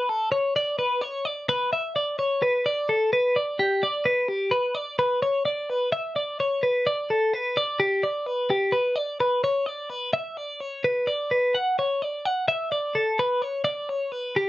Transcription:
0.09 0.31 A4 medium
0.32 0.55 C#5 medium
0.56 0.78 D5 medium
0.79 1.02 B4 medium
1.02 1.25 C#5 medium
1.25 1.49 D5 medium
1.49 1.72 B4 medium
1.73 1.96 E5 medium
1.96 2.19 D5 medium
2.19 2.42 C#5 medium
2.42 2.66 B4 medium
2.66 2.89 D5 medium
2.89 3.12 A4 medium
3.13 3.36 B4 medium
3.36 3.59 D5 medium
3.59 3.83 G4 medium
3.83 4.06 D5 medium
4.05 4.28 B4 medium
4.28 4.52 G4 medium
4.51 4.75 B4 medium
4.75 4.99 D5 medium
4.99 5.22 B4 medium
5.22 5.45 C#5 medium
5.45 5.70 D5 medium
5.70 5.92 B4 medium
5.92 6.16 E5 medium
6.16 6.39 D5 medium
6.40 6.63 C#5 medium
6.63 6.86 B4 medium
6.87 7.10 D5 medium
7.10 7.33 A4 medium
7.33 7.57 B4 medium
7.57 7.80 D5 medium
7.80 8.03 G4 medium
8.03 8.26 D5 medium
8.26 8.50 B4 medium
8.50 8.74 G4 medium
8.72 8.96 B4 medium
8.96 9.20 D5 medium
9.20 9.43 B4 medium
9.44 9.66 C#5 medium
9.66 9.90 D5 medium
9.90 10.13 B4 medium
10.13 10.37 E5 medium
10.37 10.61 D5 medium
10.61 10.84 C#5 medium
10.84 11.08 B4 medium
11.07 11.31 D5 medium
11.31 11.55 B4 medium
11.55 11.78 F#5 medium
11.79 12.02 C#5 medium
12.02 12.26 D5 medium
12.26 12.48 F#5 medium
12.48 12.71 E5 medium
12.72 12.96 D5 medium
12.95 13.19 A4 medium
13.19 13.42 B4 medium
13.42 13.64 C#5 medium
13.64 13.89 D5 medium
13.89 14.12 C#5 medium
14.12 14.37 B4 medium
14.36 14.48 G4 medium

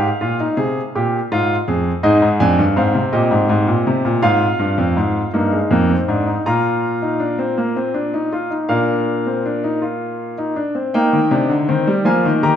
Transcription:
0.00 2.01 F5 medium
0.21 0.44 A#2 medium
0.21 0.39 F4 medium
0.40 0.57 D#4 medium
0.57 0.80 C3 medium
0.57 0.80 G#4 medium
0.95 1.18 A#2 medium
0.95 1.18 G4 medium
1.32 1.54 G#2 medium
1.32 1.54 F4 medium
1.68 1.91 F2 medium
1.68 1.91 G#4 medium
2.03 2.20 G#2 medium
2.03 2.27 D#4 medium
2.03 3.10 G#4 medium
2.03 2.26 D#5 medium
2.22 2.40 G#2 medium
2.40 2.58 F2 medium
2.40 2.63 D4 medium
2.40 2.63 G#5 medium
2.58 2.76 G2 medium
2.76 2.94 G#2 medium
2.76 5.30 C4 medium
2.76 2.99 F5 medium
2.94 3.13 C3 medium
3.13 3.31 A#2 medium
3.13 4.20 G4 medium
3.13 4.20 D#5 medium
3.31 3.48 G#2 medium
3.49 3.67 G#2 medium
3.67 3.86 A#2 medium
3.87 4.05 C3 medium
4.05 4.23 A#2 medium
4.22 4.46 G#2 medium
4.22 5.30 F4 medium
4.22 6.42 F5 medium
4.59 4.78 G2 medium
4.78 4.96 F2 medium
4.97 5.20 G#2 medium
5.34 5.57 G2 medium
5.34 5.52 A#3 medium
5.34 6.25 D#4 medium
5.52 5.70 G#3 medium
5.71 5.94 F2 medium
5.71 5.89 A#3 medium
5.89 6.08 C4 medium
6.08 6.32 G#2 medium
6.08 6.27 D4 medium
6.27 6.45 D#4 medium
6.46 8.66 A#2 medium
6.46 8.31 F4 medium
6.46 8.67 A#5 medium
7.02 7.20 D#4 medium
7.20 7.38 D4 medium
7.39 7.57 C4 medium
7.58 7.76 A#3 medium
7.76 7.95 C4 medium
7.94 8.13 D4 medium
8.14 8.32 D#4 medium
8.33 8.51 F4 medium
8.51 8.69 D#4 medium
8.69 10.53 A#2 medium
8.69 9.24 D4 medium
8.69 10.53 A#4 medium
8.69 10.53 F5 medium
9.27 9.45 C4 medium
9.46 9.64 D4 medium
9.64 9.82 D#4 medium
9.82 10.37 F4 medium
10.38 10.57 D#4 medium
10.56 10.75 D4 medium
10.75 10.94 C4 medium
10.94 11.18 A#3 medium
10.94 12.03 D#4 medium
10.94 12.03 G5 medium
11.13 11.31 D#3 medium
11.31 11.50 C3 medium
11.31 11.54 D4 medium
11.49 11.68 D3 medium
11.69 11.87 D#3 medium
11.69 11.92 C4 medium
11.87 12.06 G3 medium
12.05 12.24 F3 medium
12.05 12.56 A#3 medium
12.05 12.28 F4 medium
12.05 12.29 G#5 medium
12.25 12.42 D#3 medium
12.43 12.56 D#3 medium
12.43 12.56 G4 medium
12.43 12.56 A#5 medium

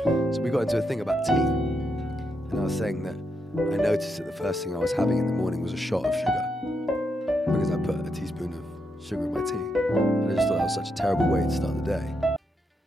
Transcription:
0.05 1.26 A2 medium
0.05 1.27 E3 soft
0.05 1.29 C4 medium
0.05 1.29 G4 medium
0.05 0.70 C5 medium
0.68 1.06 D5 medium
1.09 1.30 E5 medium
1.26 2.51 D2 soft
1.26 2.51 A2 soft
1.26 2.52 E3 soft
1.26 2.51 B3 soft
1.26 2.53 C4 soft
1.26 2.27 F#5 loud
1.32 2.52 F#4 medium
2.52 4.99 G2 medium
2.52 4.99 D3 soft
2.52 4.99 B3 soft
2.52 5.00 F#4 medium
3.54 4.98 E3 soft
3.54 4.99 D4 soft
3.54 5.00 G4 soft
3.54 3.76 B4 medium
3.79 4.35 D5 medium
4.40 4.78 A4 medium
4.81 5.38 B4 medium
4.98 7.46 B2 medium
4.98 7.46 A3 soft
4.98 7.46 C4 soft
4.98 6.64 D#4 medium
6.04 6.23 D#5 medium
6.26 6.82 F#5 loud
6.63 7.46 B3 soft
6.63 7.47 D#4 soft
6.88 7.27 C5 medium
7.28 7.85 D5 medium
7.47 9.94 E2 medium
7.47 9.94 D3 soft
7.47 9.90 G3 medium
7.47 9.34 F#4 medium
9.13 9.32 D4 medium
9.35 9.74 F#4 medium
9.75 9.94 B4 medium
9.89 11.14 A2 medium
9.89 11.17 G3 medium
9.94 11.18 A3 medium
9.94 11.20 C4 medium
9.94 10.36 C5 medium
10.00 11.21 D4 medium
10.37 10.57 E5 medium
10.59 10.98 G5 medium
11.00 11.19 F5 medium
11.14 12.36 D2 medium
11.14 12.36 A2 soft
11.18 12.36 E3 soft
11.18 12.36 F#3 soft
11.18 12.36 B3 soft
11.18 11.77 F#5 medium
11.25 12.36 C4 medium
12.23 12.36 E5 medium

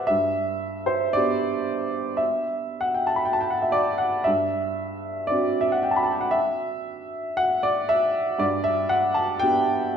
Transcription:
0.00 0.12 B4 medium
0.00 0.12 C5 medium
0.00 0.12 D5 medium
0.00 0.07 E5 medium
0.00 0.13 F#5 medium
0.07 1.13 G2 medium
0.07 0.88 E5 medium
0.86 1.14 C5 medium
1.13 4.23 B3 medium
1.13 4.23 D4 soft
1.13 4.24 G4 medium
1.13 2.19 D5 loud
2.17 2.82 E5 medium
2.81 2.98 F#5 medium
2.94 3.09 G5 medium
3.07 3.19 A5 medium
3.16 3.27 B5 medium
3.25 3.35 G5 medium
3.33 3.43 A5 medium
3.40 3.52 G5 medium
3.50 3.63 F#5 medium
3.62 3.75 E5 medium
3.72 4.00 D5 medium
3.98 4.25 F#5 medium
4.24 5.27 G2 medium
4.24 5.29 E5 medium
5.27 8.38 C4 soft
5.27 8.39 D4 soft
5.27 8.39 F#4 medium
5.27 5.60 D5 medium
5.61 5.75 E5 medium
5.72 5.84 F#5 medium
5.83 5.93 G5 medium
5.91 6.00 A5 medium
5.96 6.06 B5 medium
6.04 6.14 A5 medium
6.12 6.23 G5 medium
6.21 6.33 F#5 medium
6.31 7.38 E5 medium
7.37 7.65 F#5 loud
7.63 7.90 D5 medium
7.89 8.41 E5 loud
8.39 9.38 G2 medium
8.39 8.66 D5 medium
8.64 8.91 E5 loud
8.89 9.16 F#5 loud
9.14 9.41 A5 medium
9.39 9.97 B3 medium
9.39 9.97 D4 soft
9.39 9.97 G4 medium
9.39 9.97 G5 loud

